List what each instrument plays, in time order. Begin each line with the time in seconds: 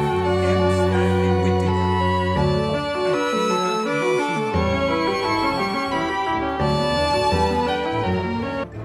Already playing: cello D2, viola F#4, violin A4 G5
0.24 cello F#2, violin D5 F#5
0.59 violin A5
0.91 violin B4 G5
1.31 violin F#5
1.66 violin A4 B5
2.01 violin C#5
2.35 cello D2, viola F#3, violin D5 A5
2.55 viola A3
2.74 viola D4
2.95 viola F#4
3.13 viola D4, violin B4 E6
3.32 viola A3
3.49 viola F#3, violin A4
3.68 viola A3
3.85 viola D4, violin B4 D6
4.02 viola F#4
4.18 viola D4, violin A4
4.36 viola A3
4.53 cello E2, viola G3, violin C#5 C#6
4.72 viola C#4
4.88 viola E4, violin B4
5.08 viola G4
5.22 viola E4, violin A4
5.43 viola C#4
5.57 viola G3, violin G4
5.74 viola C#4
5.91 viola E4, violin G4 B5
6.09 viola G4
6.27 viola E4
6.42 viola C#4
6.60 cello D2, viola F#3, violin D5 A5
6.79 viola B3
6.97 viola D4
7.13 viola F#4
7.32 cello E2, viola G3, violin B4
7.51 viola B3
7.67 viola D4, violin G5
7.85 viola E4
8.03 cello F#2, viola F#3, violin A#4
8.24 viola A#3
8.42 viola C#4, violin C#5